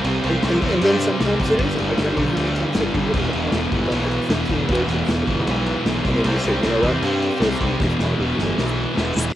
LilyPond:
<<
  \new Staff \with { instrumentName = "Distorted electric guitar" } { \clef bass \time 4/4 \key e \minor \tempo 4 = 154 <c g c'>8 <g c'>8 <c g c'>8 <g c'>4. <c g c'>8 <g c'>8 | <g, d g>8 <d g>8 <g, d g>8 <d g>4. <g, d g>8 <d g>8 | <e, b, e>8 <b, e>8 <e, b, e>8 <b, e>4. <e, b, e>8 <b, e>8 | <e, b, e>8 <b, e>8 <e, b, e>8 <b, e>4. <e, b, e>8 <c g c'>8 |
<c g c'>8 <g c'>8 <c g c'>8 <g c'>4. <c g c'>8 <g c'>8 | <e, b, e>8 <b, e>8 <e, b, e>8 <b, e>4. <e, b, e>8 <b, e>8 | }
  \new Staff \with { instrumentName = "Picked electric bass" } { \clef bass \time 4/4 \key e \minor c,8 c,8 c,8 e,8 g,4 c,8 fis,,8 | g,,8 g,,8 g,,8 b,,8 d,4 g,,8 g,,8 | e,,8 e,,8 e,,8 g,,8 b,,4 e,,8 e,,8 | e,,8 e,,8 e,,8 g,,8 b,,4 b,,8 c,8 |
c,8 c,8 c,8 e,8 g,4 c,8 c,8 | e,,8 e,,8 e,,8 g,,8 b,,4 e,,8 e,,8 | }
  \new DrumStaff \with { instrumentName = "Drums" } \drummode { \time 4/4 cymc8 cymc8 <cymc sn>8 <cymc bd>8 cymc8 cymc8 <cymc sn>8 <cymc bd>8 | <cymc bd>8 cymc8 <cymc sn>8 <cymc bd>8 cymc8 cymc8 <cymc sn>8 <cymc bd>8 | <cymc bd>8 cymc8 <cymc sn>8 <cymc bd>8 cymc8 cymc8 <cymc sn>8 <cymc bd>8 | <cymc bd>8 cymc8 <cymc sn>8 <cymc bd>8 cymc8 cymc8 <cymc sn>8 <cymc bd>8 |
cymc8 cymc8 <cymc sn>8 <cymc bd>8 cymc8 cymc8 <cymc sn>8 <cymc bd>8 | <bd sn>8 sn8 r8 sn8 sn4 sn8 sn8 | }
>>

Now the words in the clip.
And, and and then sometimes it isn't. Like, I mean, how many times have you written a poem? You've done like 15 versions of the poem, and then you say, you know what? The first one was probably the better one. the Best.